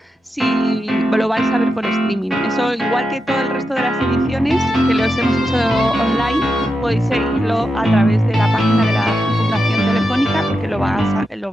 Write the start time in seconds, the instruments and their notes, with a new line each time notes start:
0.40 clean electric guitar C3 F3 A3 C4
0.88 clean electric guitar C3 F3 A3 C4
1.37 clean electric guitar C3 F3 A3 C4
1.83 clean electric guitar C3 F3 A3 C4
2.31 clean electric guitar C#3 F3 G#3 C#4
2.80 clean electric guitar C#3 F3 G#3 C#4
3.28 clean electric guitar C#3 F3 G#3 C#4
3.76 clean electric guitar C#3 F3 G#3 C#4
4.00 fingered electric bass F1, clean electric guitar F2 C3 F3
4.25 fingered electric bass F1, clean electric guitar F2 C3
4.49 fingered electric bass F1, clean electric guitar F2 C3, lead electric guitar A4
4.74 fingered electric bass F1, clean electric guitar F2 C3 F3, lead electric guitar E5
4.98 fingered electric bass F1, clean electric guitar F2 C3, lead electric guitar D5
5.22 fingered electric bass F1, clean electric guitar F2 C3 F3, lead electric guitar C5
5.46 fingered electric bass F1, clean electric guitar F2 C3
5.70 fingered electric bass C2, clean electric guitar F2 C3, lead electric guitar C#5
5.93 fingered electric bass C#2, clean electric guitar C#3 F3 G#3
6.17 fingered electric bass C#2, clean electric guitar C#3 F3
6.41 fingered electric bass C#2, clean electric guitar C#3 F3 G#3
6.64 fingered electric bass C#2, clean electric guitar C#3 F3
6.89 fingered electric bass A#1, clean electric guitar C#3 F3
7.11 fingered electric bass C#2, clean electric guitar C#3 F3 G#3
7.36 fingered electric bass G#2, clean electric guitar C#3 F3
7.60 fingered electric bass C#2, clean electric guitar C#3 F3
7.84 fingered electric bass A1, clean electric guitar A2 E3 A3
8.09 fingered electric bass A1, clean electric guitar A2 E3
8.33 fingered electric bass A1, clean electric guitar A2 E3, lead electric guitar A4
8.58 fingered electric bass A1, clean electric guitar A2 E3 A3, lead electric guitar E5
8.81 fingered electric bass A1, clean electric guitar E3, lead electric guitar D5
9.06 fingered electric bass A1, clean electric guitar A2 E3 A3, lead electric guitar C#5
9.29 fingered electric bass A1, clean electric guitar A2 E3
9.53 fingered electric bass A1, clean electric guitar A2 E3, lead electric guitar D5
9.77 fingered electric bass G1, clean electric guitar G2 D3 G3
10.02 fingered electric bass G1, clean electric guitar G2 D3
10.25 fingered electric bass G1, clean electric guitar G2 D3 G3
10.50 fingered electric bass G1, clean electric guitar G2 D3
10.74 fingered electric bass F1, clean electric guitar G2 D3
10.98 fingered electric bass G1, clean electric guitar G2 D3 G3
11.22 fingered electric bass D2, clean electric guitar G2 D3